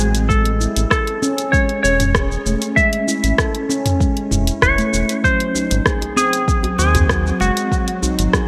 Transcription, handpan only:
0.00 G#3
0.30 G#3
0.61 E4
0.91 A4
1.22 C#4
1.53 G#3
1.84 C#5
2.15 G#4
2.46 A3
2.77 G#3
3.08 E4
3.39 A4
3.69 C#4
4.00 G#3
4.31 E4
4.62 E4
4.78 A3
4.93 E4
5.24 F#3
5.55 D#4
5.86 G#4
6.17 C4
6.48 C4
6.79 C5
7.09 F#4
7.41 G#3
7.72 F#3
8.03 D#4
8.33 G#4

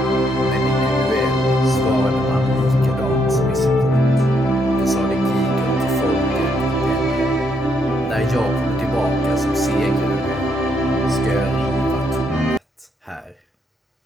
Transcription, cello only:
3.90 A3
4.44 G3
5.50 B3
5.77 C4
6.03 D4
6.30 F4
6.56 E4
7.62 D4
7.88 B3
8.13 C4
8.64 D4
10.22 C4
12.30 C4

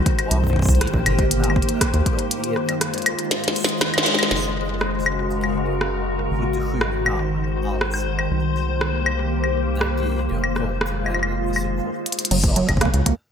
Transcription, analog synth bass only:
0.31 C2
0.69 C2
0.94 A#1
1.06 G1
1.94 D#2
4.31 F#1
6.31 G#1
8.31 C2
10.31 F1
12.31 F#1
12.69 F#1
12.94 C#2
13.06 C#2

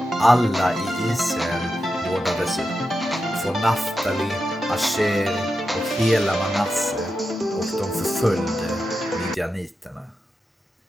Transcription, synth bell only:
0.12 C6
0.76 C6
1.19 C6
1.83 A5
2.48 G5
2.90 G5
3.55 A5
4.19 A5
4.62 A5
5.26 F5
5.91 D5
6.34 D5

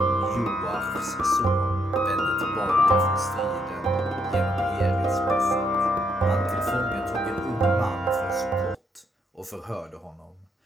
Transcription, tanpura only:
Already playing: C2 G2 C3
0.10 C3
0.63 C3
1.18 C2
1.73 G2
2.24 C3
2.78 C3
2.92 G2
3.44 C3
3.95 C3
4.47 C2
4.99 G2
5.51 C3
6.01 C3
6.53 C2
7.04 G2
7.56 C3
8.06 C3
8.55 C2

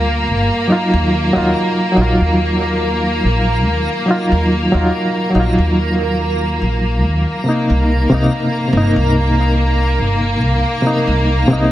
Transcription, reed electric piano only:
Already playing: G3 F4 A#4
0.67 F#3 D#4
0.72 F4
1.33 F#3 D#4
1.38 F4
1.92 F#3
1.96 D#4
2.01 F4
4.06 F#3 D#4
4.11 F4
4.72 F#3 D#4
4.77 F4
5.30 F#3
5.35 D#4
5.40 F4
7.44 C3 A#3
7.49 D#4
8.10 C3 A#3
8.14 D#4
8.68 C3
8.73 A#3
8.78 D#4
10.82 C3 A#3
10.87 D#4
11.48 C3 A#3
11.53 D#4

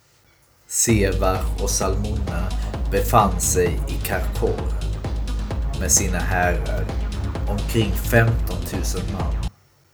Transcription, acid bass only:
0.89 G#2
1.00 G#2
1.12 G2
1.24 G#1
1.35 G#2
1.47 G2
1.58 B3
1.70 G#2
1.81 G#2
1.93 C#3
2.04 G2
2.16 G#1
2.27 G#2
2.39 G#3
2.50 B3
2.62 G#2
2.74 G#2
2.85 C#3
2.97 G2
3.08 G#1
3.20 G#2
3.31 G#3
3.43 G2
3.54 G#2
3.66 G#2
3.78 C#3
3.89 G2
4.01 G#1
4.12 G#2
4.24 G#3
4.35 G#2
4.47 G#2
4.58 G#2
4.70 G#2
4.81 G2
4.93 G#1
5.04 G#2
5.16 G2
5.27 B3
5.39 G#2
5.50 G#2
5.62 C#3
5.74 G2
5.85 G#1
5.97 G#2
6.08 G#3
6.20 B3
6.31 G#2
6.43 G#2
6.54 C#3
6.66 G2
6.77 G#1
6.89 G#2
7.01 G#3
7.12 G2
7.24 G#2
7.35 G#2
7.47 C#3
7.58 G2
7.70 G#1
7.81 G#2
7.93 G#3
8.04 G#2
8.16 G#2
8.27 E2
8.39 E2
8.50 D2
8.62 E1
8.74 E2
8.85 D2
8.97 G3
9.08 E2
9.20 E2
9.31 A2
9.43 D2

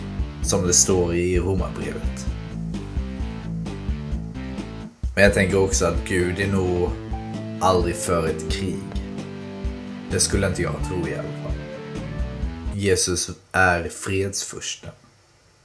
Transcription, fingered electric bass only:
Already playing: G1
0.19 D2
0.42 A1
0.66 C2
0.89 A1
1.58 A1
2.03 C2
2.27 A1
2.50 A1
2.72 G1
2.96 C2
3.20 A1
3.43 A1
3.66 G1
3.88 D2
4.11 A1
4.35 C2
4.58 A1
5.26 A1
5.72 C2
5.95 A2
6.19 G2
6.41 D2
6.66 A2
6.88 A2
7.11 A2
8.27 E2
8.49 G2
8.72 G2
8.95 G3
10.10 E2
10.33 D2
10.57 D2
10.80 D3
11.97 A1
12.19 B1
12.42 E2
12.66 E3

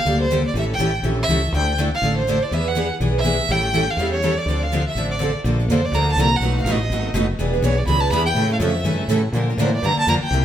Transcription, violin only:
Already playing: F5
0.21 C5
0.47 D5
0.59 E5
0.74 G5
1.23 E5
1.57 G5
1.95 F5
2.18 C5
2.43 D5
2.53 E5
2.68 F#5
3.19 E5
3.52 G5
3.91 F5
4.13 C#5
4.38 D5
4.63 F5
4.89 E5
5.11 D5
5.70 C5
5.85 D5
5.95 A#5
6.12 A5
6.23 A#5
6.36 F#5
6.61 F5
6.71 D#5
7.65 C#5
7.78 D5
7.88 B5
8.01 A5
8.13 B5
8.26 G5
8.53 F5
8.63 E5
9.63 C5
9.75 D5
9.85 A#5
9.99 A5
10.09 A#5
10.23 G5

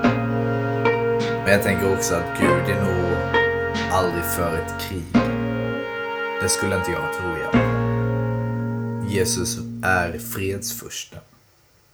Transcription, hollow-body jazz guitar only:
0.04 A#3 C#4 G#4 C5
0.85 A#4
2.42 C#4 G#4 C5
2.49 C5
3.34 A#4
5.15 A#3 C#4 G#4 C5
7.54 A#3 C#4 G#4 C5

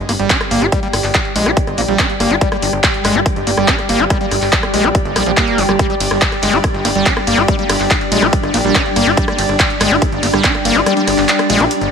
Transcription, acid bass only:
0.09 A#3
0.19 G3
0.30 D4
0.51 A#3
0.62 G4
0.72 G3
0.83 G3
1.36 G#3
1.46 G4
1.78 A#3
1.89 G3
1.99 D4
2.20 A#3
2.31 G4
2.41 G3
2.52 G3
3.05 G#3
3.15 G4
3.47 A#3
3.58 G3
3.68 D4
3.89 A#3
4.00 G4
4.10 G3
4.21 G3
4.74 G#3
4.84 G4
5.16 G3
5.27 F3
5.37 A#3
5.58 F3
5.69 G3
5.79 G3
5.90 G3
6.43 G#3
6.53 G4
6.85 A#3
6.96 G3
7.06 D4
7.27 A#3
7.38 G4
7.48 G3
7.59 G3
8.12 G#3
8.22 G4
8.54 A#3
8.65 G3
8.75 D4
8.96 A#3
9.07 G4
9.17 G3
9.28 G3
9.81 G#3
9.91 G4
10.23 A#3
10.34 G3
10.44 D4
10.65 A#3
10.76 G4
10.86 G3
10.97 G3
11.50 G#3
11.60 G4

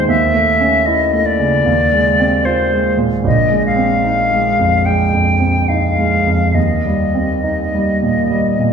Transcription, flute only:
0.08 E5
0.86 D#5
1.26 D5
2.45 C5
3.26 D#5
3.67 F5
4.86 G5
5.68 F5
6.55 D#5

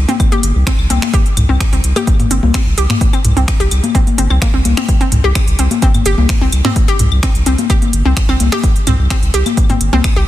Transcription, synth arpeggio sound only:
0.09 C4
0.32 G4
0.67 C4
0.90 C4
1.14 G4
1.49 C4
1.73 C4
1.96 G4
2.31 C4
2.54 C4
2.78 G4
3.13 C4
3.37 C4
3.60 G4
3.95 C4
4.18 C4
4.30 C4
4.42 A#3
4.54 C4
4.77 C4
5.01 C4
5.24 G4
5.59 C4
5.82 C4
6.06 G4
6.41 C4
6.65 C4
6.88 G4
7.23 C4
7.46 C4
7.70 G4
8.05 C4
8.29 C4
8.52 G4
8.87 C4
9.10 C4
9.34 G4
9.70 C4
9.93 C4
10.16 G4

